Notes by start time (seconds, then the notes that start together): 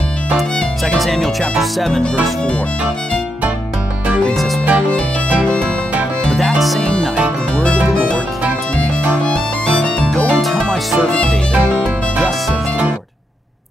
0.00 D2 D3 D5
0.17 E5
0.30 D3 A3 C4 D4 F4 D5 F5 A5
0.47 F#5
0.61 C2 A2 F5
0.78 E5
0.92 A#1 D3 A3 C4 D4 F4 D5 A5
1.09 C5
1.23 A1 A2 C#5
1.40 E5
1.54 E3 A3 C#4 E4 C#5 A5
1.86 E1 E2 C#5
2.03 D5
2.17 E3 A3 C#4 E4 C#5 E5 A5
2.34 C#4 E4 C#5
2.48 D2 D3 D5
2.66 E5
2.79 D3 A3 D4 F4 D5 F5 A5
2.96 F#5
3.09 A#1 A#2 F5
3.42 A1 A2 A3 D4 F4 D5 A5
3.73 G1 G2 G3
3.91 D4
4.04 G3 A#3 D4 G4 D5 G5
4.22 D4 G4 C5
4.36 D2 D3 G3
4.54 D4
4.67 G3 A#3 D4 G4 A#4 D5 G5
4.85 D4 C5
4.99 C2 C3 E3 D5
5.15 E4 E5
5.29 E3 G3 C4 E4 C5 G5
5.46 C4 C5
5.61 G1 A#2 E4
5.78 C4
5.92 C3 G3 C4 E4 A4 C5 G5
6.08 E4 C5
6.24 D2 D3 D5
6.41 D4 F5
6.54 D3 A3 D4 F4 D5 A5
6.70 D4 D5
6.85 A1 E3 D4
7.03 D4
7.17 D3 A3 F4 A4 D5 A5
7.34 D4 C5
7.48 C2 C3 G3 D5
7.65 E4 E5
7.78 E3 G3 C4 E4 C5 G5
7.95 C4 E4 D#5
8.10 G1 A#2 G3 E5
8.27 C4 G4
8.41 C3 C4 E4 C5 G5
8.58 C4 E5
8.73 D2 D3 F5
8.90 D4 E5
9.03 D3 A3 D4 F4 D5 G5 A5
9.21 D4 G#5
9.35 A1 A2 D4 A5
9.52 D4 C6
9.66 D3 A3 D4 F4 D5 A5 D6
9.82 D4 F4 A#5
9.97 D2 D3 D4 A5
10.15 D4 G5
10.28 D3 A3 D4 F4 D5 F5 A5
10.46 A3 D#5
10.60 A1 A2 G4 E5
10.77 D4 A4
10.91 D3 A3 D4 F4 D5 A5
11.08 A3 D4 F4 F5
11.22 C2 C3 E3 E5
11.40 D5
11.53 E3 G3 C4 E4 C5 G5
11.71 C4 A#4
11.85 G1 A#2 E4 C5
12.01 C4 E5
12.16 C3 G3 C4 E4 C5 E5 G5
12.33 E4
12.47 D2 D3 A3
12.65 D4 F5
12.78 D3 A3 D4 F4 D5 A5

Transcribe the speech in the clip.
2 Samuel chapter 7 verse 4 reads this way. But that same night the word of the Lord came to Nathan. Go and tell my servant David, thus says the Lord.